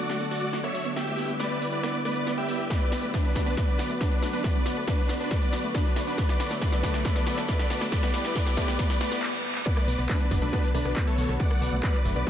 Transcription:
Already playing: D3 F#3 A3 F#4 A4
0.00 F#4 D5
0.09 A3, snare, closed hi-hat
0.20 B3, closed hi-hat
0.31 B3 F#4 D5, open hi-hat
0.42 A3, closed hi-hat
0.53 B3, snare, closed hi-hat
0.64 B3 C#5 E5, cross-stick, closed hi-hat
0.75 A3, open hi-hat
0.85 B3, closed hi-hat
0.96 G3 B3 E4 G4 B4 E5, snare, closed hi-hat
1.07 A3, closed hi-hat
1.18 B3, open hi-hat
1.29 B3, closed hi-hat
1.40 A3 B4 D5, snare, closed hi-hat
1.51 B3, closed hi-hat
1.62 B3, open hi-hat
1.72 A3 B4 D5, closed hi-hat
1.83 B3, cross-stick, snare, closed hi-hat
1.94 B3, closed hi-hat
2.05 A3 B4 D5, cross-stick, open hi-hat
2.16 B3, closed hi-hat
2.27 B3, snare, closed hi-hat
2.38 A3 G4 E5, closed hi-hat
2.48 B3, open hi-hat
2.59 B3, closed hi-hat
2.70 F#3 A3 B3 F#4 B4 D5, kick, snare, closed hi-hat, tambourine, riser
2.81 B3, closed hi-hat, tambourine
2.92 B3, snare, open hi-hat, tambourine
3.03 A3, closed hi-hat, tambourine
3.14 B3 D4 B4, kick, snare, closed hi-hat, tambourine
3.25 B3, closed hi-hat
3.35 A3, kick, snare, open hi-hat, tambourine
3.46 B3 D4 B4, closed hi-hat, tambourine
3.57 A3 B4 D5, kick, snare, closed hi-hat, tambourine
3.68 B3, closed hi-hat, tambourine
3.79 B3, snare, open hi-hat, tambourine
3.90 A3, closed hi-hat, tambourine
4.01 B3 D4 B4, kick, snare, closed hi-hat, tambourine
4.12 B3, closed hi-hat, tambourine
4.22 A3, snare, open hi-hat, tambourine
4.33 B3 D4 B4, closed hi-hat, tambourine
4.44 A3 B4 D5, kick, snare, closed hi-hat, tambourine
4.55 B3, closed hi-hat, tambourine
4.66 B3, snare, open hi-hat, tambourine
4.77 A3, closed hi-hat, tambourine
4.88 B3 D4 B4, kick, snare, closed hi-hat, tambourine
4.98 B3, closed hi-hat
5.09 A3, snare, open hi-hat, tambourine
5.20 B3 D4 B4, closed hi-hat, tambourine
5.31 A3 B4 D5, kick, snare, closed hi-hat, tambourine
5.42 B3, closed hi-hat, tambourine
5.53 B3, snare, open hi-hat, tambourine
5.64 A3, closed hi-hat, tambourine
5.74 B3 D4 B4, kick, snare, closed hi-hat, tambourine
5.85 B3, closed hi-hat, tambourine
5.96 A3, snare, open hi-hat, tambourine
6.07 B3 D4 B4, closed hi-hat, tambourine
6.18 D3 F#3 A3 A4 B4 D5, kick, snare, closed hi-hat, tambourine
6.29 B3, snare, closed hi-hat, tambourine
6.40 B3, snare, open hi-hat, tambourine
6.51 A3, snare, closed hi-hat, tambourine
6.61 A3 B4 D5, kick, snare, closed hi-hat, tambourine
6.72 B3, snare, closed hi-hat
6.83 B3, kick, snare, open hi-hat, tambourine
6.94 A3, snare, closed hi-hat, tambourine
7.05 A3 B4 D5, kick, snare, closed hi-hat, tambourine
7.16 B3, snare, closed hi-hat, tambourine
7.27 B3, snare, open hi-hat, tambourine
7.38 A3, snare, closed hi-hat, tambourine
7.49 A3 B4 D5, kick, snare, closed hi-hat, tambourine
7.59 B3, snare, closed hi-hat, tambourine
7.70 B3, snare, open hi-hat, tambourine
7.81 A3, snare, closed hi-hat, tambourine
7.92 G3 A3 B3 E4 G4 B4 D5, kick, snare, closed hi-hat, tambourine
8.03 B3, snare, closed hi-hat, tambourine
8.14 A3 B4 D5, snare, open hi-hat, tambourine
8.25 B3, snare, closed hi-hat, tambourine
8.35 A3 B4 D5, kick, snare, closed hi-hat, tambourine
8.46 B3, snare, closed hi-hat, tambourine
8.57 A3 B4 D5, kick, snare, open hi-hat, tambourine
8.68 B3, snare, closed hi-hat, tambourine
8.79 A3 B4 D5, kick, snare, closed hi-hat, tambourine, reverse cymbal
8.90 B3, snare, closed hi-hat, tambourine
9.00 A3 B4 D5, snare, open hi-hat, tambourine
9.12 B3, snare, closed hi-hat, tambourine
9.22 clap
9.55 clap
9.66 D3 F#3 B3 F#4 B4 D5, kick, closed hi-hat, crash, tambourine
9.77 A3, cross-stick, closed hi-hat, tambourine
9.88 B1 B3, open hi-hat, tambourine
9.98 B1 B3, closed hi-hat, tambourine
10.09 A3 D4 B4, kick, clap, closed hi-hat, tambourine
10.20 B3, closed hi-hat
10.31 F#1 B3, kick, open hi-hat, tambourine
10.42 B1 A3 D4 B4, closed hi-hat, tambourine
10.53 B3, kick, closed hi-hat, tambourine
10.64 B3, closed hi-hat, tambourine
10.74 B1 A3 D4 B4, cross-stick, open hi-hat, tambourine
10.85 B1 B3, cross-stick, closed hi-hat, tambourine
10.96 B3, kick, clap, closed hi-hat, tambourine
11.07 A3 A4 C#5, closed hi-hat, tambourine
11.18 B1 B3, open hi-hat, tambourine
11.29 B1 B3, cross-stick, closed hi-hat, tambourine
11.40 A3 D5 F#5, kick, closed hi-hat, tambourine
11.51 B3, cross-stick, closed hi-hat, tambourine
11.62 B1 B3, open hi-hat, tambourine
11.72 B1 A3, closed hi-hat, tambourine
11.83 B3 B4 D5, kick, clap, closed hi-hat, tambourine
11.94 B3, clap, closed hi-hat, tambourine
12.05 F#1 A3, open hi-hat, tambourine
12.16 B1 B3 B4 D5, closed hi-hat, tambourine

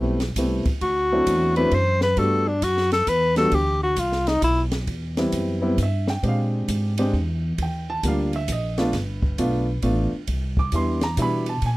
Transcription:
Already playing: B1 G3 A3 B3 C4 E4
0.20 snare, ride
0.36 C2 G3 A3 B3 C4 E4, kick, hi-hat pedal, ride
0.65 kick, ride
0.81 D2 F#4, kick, ride
1.12 F#3 A3 C4 D4 E4
1.27 E2, kick, hi-hat pedal, ride
1.56 F#3 A3 C4 D4 E4 B4, ride
1.71 F#2 C5, kick, ride
2.01 B4, snare
2.17 G2 G3 A3 B3 D4 F#4 A4, kick, ride
2.48 D4
2.62 F#2 F#4, kick, hi-hat pedal, ride
2.77 snare
2.92 A4, snare, ride
3.07 E2 B4, kick, hi-hat pedal, ride
3.36 G3 A3 B3 D4 F#4 A4, snare, ride
3.52 D2 G4, kick, ride
3.83 F#4
3.96 C2 F4, kick, hi-hat pedal, ride
4.12 snare
4.27 D#4, snare, ride
4.42 B1 E4, kick, hi-hat pedal, ride
4.71 snare, ride
4.87 E2, kick, ride
5.17 G3 B3 C4 E4, snare, ride
5.32 F#2, kick, hi-hat pedal, ride
5.62 G3 B3 C4 E4
5.78 G2, kick, hi-hat pedal, ride
5.83 E5
6.07 G5, snare
6.23 A#2 G#3 C4 D4 G4, kick, ride
6.28 F5
6.68 G#2, kick, hi-hat pedal, ride
6.98 G#3 C4 D4 G4, ride
7.13 E2, kick
7.58 D#2, kick, ride
7.62 G5
7.90 A5
8.03 D2 G3 A#3 D4 F4, kick, hi-hat pedal, ride
8.08 F5
8.33 E5, ride
8.48 A#1, kick, hi-hat pedal, ride
8.52 D#5
8.78 A3 B3 D4 F4 B4, snare, ride
8.93 G1, kick, snare, ride
9.22 kick
9.38 B1 A3 B3 D4 F4, kick, hi-hat pedal, ride
9.82 A1 A3 B3 D4 F4, kick, ride
10.27 C2, kick, ride
10.57 D6, kick
10.72 E2 G3 B3 D4 E4 C6, kick, hi-hat pedal, ride
11.01 A#5, snare, ride
11.17 B2 G3 B3 D4 E4, kick, hi-hat pedal, ride
11.22 B5
11.46 A5, ride
11.62 A#2, kick, ride
11.66 G#5

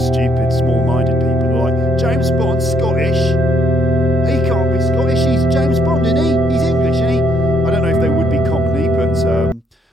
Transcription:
Already playing: E2 B2 E3 E4 G4 C5 E5 F#5 G5
7.93 G3
7.98 B4

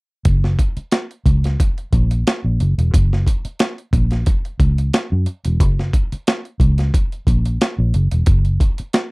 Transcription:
0.25 F#1, kick, closed hi-hat
0.44 snare
0.59 kick, closed hi-hat
0.77 muted fingered electric bass stroke, closed hi-hat
0.92 snare, closed hi-hat
1.11 closed hi-hat
1.26 C#2, kick, closed hi-hat
1.44 snare, closed hi-hat
1.60 kick, closed hi-hat
1.78 closed hi-hat
1.93 A#1, kick, closed hi-hat
2.11 closed hi-hat
2.27 snare, closed hi-hat
2.44 A#1
2.60 F#1, closed hi-hat
2.78 E1, closed hi-hat
2.94 F#1, kick, closed hi-hat
3.13 snare
3.27 kick, closed hi-hat
3.45 muted fingered electric bass stroke, closed hi-hat
3.59 snare, closed hi-hat
3.78 closed hi-hat
3.93 A#1, kick, closed hi-hat
4.11 snare, closed hi-hat
4.26 kick, closed hi-hat
4.45 closed hi-hat
4.59 C#2, kick, closed hi-hat
4.78 closed hi-hat
4.93 snare, closed hi-hat
5.12 F#2
5.26 closed hi-hat
5.45 E1, closed hi-hat
5.60 F#1, kick, closed hi-hat
5.79 snare
5.93 kick, closed hi-hat
6.12 muted fingered electric bass stroke, closed hi-hat
6.27 snare, closed hi-hat
6.45 closed hi-hat
6.60 C#2, kick, closed hi-hat
6.78 snare, closed hi-hat
6.94 kick, closed hi-hat
7.12 closed hi-hat
7.27 A#1, kick, closed hi-hat
7.45 closed hi-hat
7.61 snare, closed hi-hat
7.78 A#1
7.94 F#1, closed hi-hat
8.11 E1, closed hi-hat
8.26 F#1, kick, closed hi-hat
8.45 closed hi-hat
8.60 kick, closed hi-hat
8.78 muted fingered electric bass stroke, closed hi-hat
8.93 snare, closed hi-hat

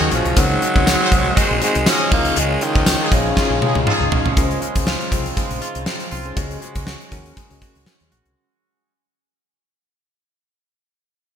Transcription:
Already playing: F#2 C#3 D#3 F#3 G#3 C#4 F#4 G#4 C5 C#5 D#5
0.01 D#2
0.11 A#1 F3 C#4, closed hi-hat
0.25 C2, closed hi-hat
0.36 C#2 G#2 C#3 D#3 F#3 G#3 C4 D#4 F#4 G#4 A#4 C5, kick, closed hi-hat
0.62 D#3 G#3, closed hi-hat
0.75 C#2 C4 D#4 F#4 G#4 C5, kick
0.86 C4, snare, closed hi-hat, tambourine
1.01 G#3 F#4 C5
1.11 C2 G#3, kick, closed hi-hat
1.36 G#2 D#3 G#3 F#4 C5, kick, closed hi-hat
1.51 A#1
1.61 G#3 C4 D#4 F#4 G#4 C5, closed hi-hat
1.75 C2, closed hi-hat
1.86 G#3 C#4 F4 F#4 D#5, snare, closed hi-hat, tambourine
2.11 C#2 C#3 D#3 G#3 A#3 C#4 D#4 E4 F4 G#4 C#5, kick, crash
2.18 F4
2.25 closed hi-hat
2.36 C#2 D#3 G#3, closed hi-hat
2.61 D#3 G#3 C#4, closed hi-hat
2.75 C#2 C#4 D#4 F4 G#4 C5, kick
2.86 C#4, snare, closed hi-hat, tambourine
3.01 F3 D#4 G#4
3.12 A#1 C#3 G#3, kick, closed hi-hat
3.35 C#3 F3 G#3 C#4 D#4 F4 G#4 C#5, kick, snare
3.42 C#4
3.50 A#1
3.62 F3 G#3 D#4 G#4, high tom
3.75 C#2, high tom
3.87 F3 D#4 F4 G#4, mid tom
4.00 C#2
4.12 A#1 C#4, floor tom
4.25 C2, floor tom
4.36 C#2 C#3 G#3 C#4 D#4 F4 G#4 A#4 C5, kick, closed hi-hat
4.43 C5
4.51 closed hi-hat
4.62 G#3, closed hi-hat
4.75 C#2, kick, closed hi-hat
4.87 F4, snare
5.01 closed hi-hat
5.11 C2 C#3 C4 F4 G#4 C5, kick, closed hi-hat
5.26 closed hi-hat
5.37 G#3, kick, closed hi-hat
5.51 A#1, closed hi-hat
5.62 F4, closed hi-hat
5.75 C2, closed hi-hat
5.86 C4, snare
6.00 closed hi-hat
6.11 C2 F4, open hi-hat
6.25 C#4 F4 G#4 C5, closed hi-hat
6.36 C#2 C#3 G#3 C#4 F#4 G#4 C#5, kick, closed hi-hat
6.51 closed hi-hat
6.62 G#3, closed hi-hat
6.75 C#2, kick, closed hi-hat
6.87 F#4, snare
7.01 closed hi-hat
7.11 D#2 C#4 F#4 G#4 A#4, kick, closed hi-hat
7.26 closed hi-hat
7.37 G#3, kick, closed hi-hat
7.50 C#2 C#4 F#4 G#4 C#5, closed hi-hat
7.62 F#4, kick, closed hi-hat
7.75 C#2, closed hi-hat
7.86 C#4, snare
8.00 D#2, closed hi-hat
8.12 A#1 F#4, closed hi-hat
8.26 C2, closed hi-hat

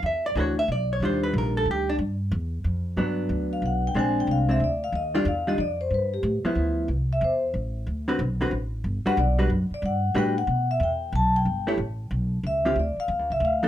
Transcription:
0.03 E2 E5
0.26 D5
0.35 D2 E3 D4 F#4 G#4
0.40 C#5
0.59 E5
0.68 B1 D5
0.93 C#5
1.00 D#2 D#3 G3 D4 F4
1.05 C5
1.23 B4
1.33 A#1
1.38 A#4
1.57 A4
1.66 D2
1.71 G4
1.89 D4
1.99 G2
2.31 E2
2.64 F2
2.97 G2 F#3 B3 D4
3.29 D2
3.53 F5
3.62 B1 F#5
3.87 G5
3.94 A#1 G#3 C4 D4
3.99 G#5
4.20 G5
4.27 C2
4.31 F5
4.49 G#3 C4 D4 E5
4.60 D2
4.64 D5
4.84 F5
4.92 D#2 D#5
5.15 D#3 G3 D4 F4 D5
5.25 E2 F5
5.47 D#3 G3 D4 F4 D#5
5.58 F2 D5
5.81 C5
5.91 G2 B4
6.14 G4
6.23 A2
6.44 F3 B3 E4, muted upright bass stroke
6.55 D2
6.88 C2
7.13 E5
7.21 E2 C5
7.54 A1
7.87 D2
8.08 D3 C4 F#4 B4
8.19 B1
8.41 D3 C4 F#4 B4
8.51 A1
8.84 G1
9.05 G3 D4 F#4 B4 F#5, muted upright bass stroke
9.17 B1 D5
9.39 G3 D4 F#4 B4
9.50 F#2
9.71 D5, muted upright bass stroke
9.82 G2 F#5
10.14 A2 G3 D4 F#4 B4 G5
10.38 F#5
10.47 B2
10.71 E5
10.80 E2 G5
11.12 B1 A5
11.36 G5
11.45 G1
11.67 A3 E4 G4 C#5
11.78 A1
12.11 B1
12.43 C#2 E5
12.65 D3 C4 F4 G4
12.76 D2 D5
12.96 F5, muted upright bass stroke
13.08 E2
13.19 D2
13.30 C2 E5
13.40 D2
13.45 F5
13.63 F3 B3 D#4 A4

